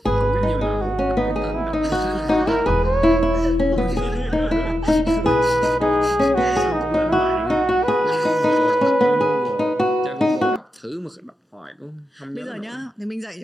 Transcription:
<<
  \new Staff \with { instrumentName = "Flugelhorn" } { \time 7/4 \key b \major \tempo 4 = 161 b'4. gis'8 fis'4 dis'4 e'8 dis'4. fis'8 ais'8 | b'8 cis''4. r1 r4 | b'4. gis'4. fis'4 dis'4 e'4 fis'4 | b'1. r4 | }
  \new Staff \with { instrumentName = "Nylon-string guitar" } { \time 7/4 \key b \major gis'4 dis'8 dis'4 cis'8 b8 gis'4 dis'8 fis'4 dis'8 e'8 | gis'4 e'8 e'4 cis'8 b8 gis'4 dis'8 e'4 dis'8 e'8 | gis'4 dis'8 dis'4 cis'8 b8 gis'4 dis'8 fis'4 dis'8 fis'8 | gis'4 dis'8 dis'4 cis'8 b8 gis'4 dis'8 fis'4 dis'8 fis'8 | }
  \new Staff \with { instrumentName = "Upright bass" } { \clef bass \time 7/4 \key b \major gis,,1.~ gis,,4 | e,,1.~ e,,4 | b,,1.~ b,,4 | r1. r4 | }
>>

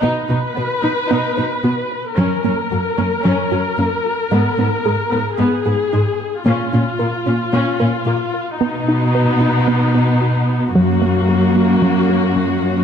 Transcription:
<<
  \new Staff \with { instrumentName = "Synth arpeggio sound" } { \time 4/4 \key ces \lydian \tempo 4 = 112 b8 dis'8 b'8 dis'8 b8 b'8 fis'8 r8 | ges8 bes8 ges'8 bes8 ges8 ges'8 des'8 r8 | aes8 ces'8 aes'8 ces'8 aes8 aes'8 ees'8 r8 | bes8 des'8 bes'8 des'8 bes8 bes'8 f'8 r8 |
b8 dis'8 b'8 dis'8 b8 b'8 fis'8 r8 | ges8 bes8 ges'8 bes8 ges8 ges'8 des'8 r8 | }
  \new Staff \with { instrumentName = "Viola section" } { \time 4/4 \key ces \lydian << { b'1 | bes'1~ | bes'2 aes'2 | f'1 |
dis'1 | ges'1 | } \\ { dis'8 dis'8 b8 dis'8 dis'8 dis'8 b8 r8 | des'8 des'8 bes8 des'8 des'8 des'8 bes8 r8 | ces'8 ces'8 aes8 ces'8 ces'8 ces'8 aes8 r8 | des'8 des'8 bes8 des'8 des'8 des'8 bes8 r8 |
b1 | bes1 | } >> }
  \new Staff \with { instrumentName = "Cello section" } { \clef bass \time 4/4 \key ces \lydian b,8 b,8 b,8 b,8 b,8 b,8 b,8 r8 | ges,8 ges,8 ges,8 ges,8 ges,8 ges,8 ges,8 r8 | aes,8 aes,8 aes,8 aes,8 aes,8 aes,8 aes,8 r8 | bes,8 bes,8 bes,8 bes,8 bes,8 bes,8 bes,8 r8 |
b,1 | ges,1 | }
>>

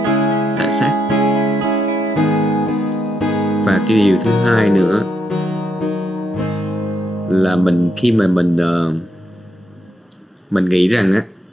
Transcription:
<<
  \new Staff \with { instrumentName = "Clean electric guitar" } { \time 4/4 \key dis \phrygian \tempo 4 = 114 <gis gis'>8 cis'8 e'8 gis'8 cis'8 e'8 gis'8 e'8 | r1 | r1 | r1 |
r1 | }
  \new Staff \with { instrumentName = "Steel-string acoustic guitar" } { \time 4/4 \key dis \phrygian <cis gis cis' e' gis'>4 <gis cis' e' gis'>4 <cis gis cis' e' gis'>4 <gis cis' e' gis'>4 | <gis, dis gis b dis' gis'>4 <gis b dis' gis'>4 <gis, dis gis b dis' gis'>4 <gis b dis' gis'>8 <gis b dis' gis'>8 | <dis fis dis' fis' ais'>4 <fis dis' fis' ais'>4 <dis fis dis' fis' ais'>4 <fis dis' fis' ais'>4 | <gis, dis gis bis dis' bis'>1~ |
<gis, dis gis bis dis' bis'>1 | }
>>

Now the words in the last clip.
thể xác. Và cái điều thứ hai nữa là mình khi mà mình uh, mình nghĩ rằng á